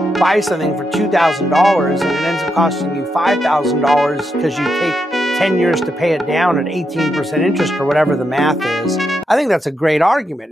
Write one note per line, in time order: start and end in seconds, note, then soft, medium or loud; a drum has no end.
0.00 0.10 F#3 medium
0.00 0.10 C#4 medium
0.00 9.23 D#4 medium
0.00 0.10 D#4 medium
0.00 0.10 F4 medium
0.00 9.23 G#4 medium
0.00 9.23 C#5 medium
0.00 9.23 F#5 medium
0.15 0.21 F#3 medium
0.15 0.21 C#4 medium
0.15 0.21 D#4 medium
0.15 0.21 F4 medium
0.15 0.21 G#4 medium
0.15 cross-stick medium
0.24 0.33 G#4 medium
0.47 cross-stick soft
0.62 0.67 F#3 medium
0.62 0.67 C#4 medium
0.62 0.67 D#4 medium
0.62 0.67 F4 loud
0.94 1.09 F#3 medium
0.94 1.09 C#4 medium
0.94 1.09 D#4 medium
0.94 1.09 F4 loud
0.94 cross-stick medium
1.17 1.35 G#4 medium
1.40 1.75 F#3 medium
1.40 1.75 C#4 medium
1.40 1.75 D#4 medium
1.40 1.75 F#4 medium
1.55 1.60 C#5 medium
1.64 1.73 C#5 medium
1.78 1.85 F#3 medium
1.78 1.85 C#4 medium
1.78 1.85 D#4 medium
1.78 1.85 F4 medium
1.87 1.96 F#3 medium
1.87 1.96 C#4 medium
1.87 1.96 D#4 medium
1.87 1.96 F4 medium
2.01 2.07 F#3 medium
2.01 2.07 C#4 medium
2.01 2.07 D#4 medium
2.01 2.07 F4 loud
2.01 2.48 A#4 medium
2.01 cross-stick medium
2.10 cross-stick medium
2.48 cross-stick soft
2.57 2.66 F#3 medium
2.57 2.66 C#4 medium
2.57 2.66 D#4 medium
2.57 2.66 F4 medium
2.80 2.95 F#3 medium
2.80 2.95 C#4 medium
2.80 2.95 D#4 medium
2.80 2.95 G#4 medium
3.26 3.41 B3 medium
3.26 3.41 F#4 medium
3.26 3.41 G#4 medium
3.26 3.41 A#4 medium
3.26 3.35 B4 medium
3.41 3.46 B4 medium
3.64 3.70 B3 medium
3.64 3.70 F#4 medium
3.64 3.70 G#4 medium
3.64 3.70 A#4 loud
3.73 3.82 B3 medium
3.73 3.82 F#4 medium
3.73 3.82 G#4 medium
3.73 3.82 A#4 medium
3.87 3.93 B3 medium
3.87 3.93 F#4 medium
3.87 3.93 G#4 medium
3.87 3.93 A#4 medium
3.87 cross-stick medium
3.96 4.05 G#4 medium
4.19 cross-stick soft
4.34 4.39 B3 medium
4.34 4.39 F#4 medium
4.34 4.39 G#4 medium
4.34 4.39 A#4 loud
4.57 5.04 F#4 medium
4.66 4.81 B3 medium
4.66 4.81 F#4 medium
4.66 4.81 G#4 medium
4.66 4.81 A#4 medium
4.66 cross-stick soft
5.12 5.47 B3 medium
5.12 5.47 F#4 medium
5.12 5.47 G#4 medium
5.12 5.47 B4 medium
5.12 5.50 B4 medium
5.50 5.57 B3 medium
5.50 5.57 F#4 medium
5.50 5.57 G#4 medium
5.50 5.57 A#4 medium
5.59 5.68 B3 medium
5.59 5.68 F#4 medium
5.59 5.68 G#4 medium
5.59 5.68 A#4 loud
5.73 5.79 B3 medium
5.73 5.79 F#4 medium
5.73 5.79 G#4 medium
5.73 5.79 A#4 loud
5.73 cross-stick medium
5.82 cross-stick medium
6.20 cross-stick soft
6.28 6.38 B3 medium
6.28 6.38 F#4 medium
6.28 6.38 G#4 medium
6.28 6.38 A#4 medium
6.52 6.67 F#3 medium
6.52 6.67 C#4 medium
6.52 6.67 D#4 medium
6.52 6.67 G#4 medium
6.98 7.13 F#3 medium
6.98 7.13 C#4 medium
6.98 7.13 D#4 medium
6.98 7.13 F4 medium
6.98 7.08 A#4 medium
7.13 7.18 A#4 medium
7.36 7.42 F#3 medium
7.36 7.42 C#4 medium
7.36 7.42 D#4 medium
7.36 7.42 F4 loud
7.45 7.54 F#3 medium
7.45 7.54 C#4 medium
7.45 7.54 D#4 medium
7.45 7.54 F4 medium
7.59 7.65 F#3 medium
7.59 7.65 C#4 medium
7.59 7.65 D#4 medium
7.59 7.65 F4 medium
7.59 7.65 G#4 medium
7.59 cross-stick medium
7.68 7.77 G#4 medium
7.91 cross-stick soft
8.06 8.12 F#3 medium
8.06 8.11 C#4 medium
8.06 8.12 D#4 medium
8.06 8.12 F4 loud
8.38 8.53 F#3 medium
8.38 8.53 C#4 medium
8.38 8.53 D#4 medium
8.38 8.53 F4 loud
8.38 cross-stick medium
8.61 8.79 G#4 medium
8.84 9.19 F#3 medium
8.84 9.19 C#4 medium
8.84 9.19 D#4 medium
8.84 9.19 F#4 medium
8.99 9.05 C#5 medium
9.08 9.17 C#5 medium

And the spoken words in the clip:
buy something for $2,000 and it ends up costing you $5,000 because you take 10 years to pay it down at 18% interest or whatever the math is. I think that's a great argument.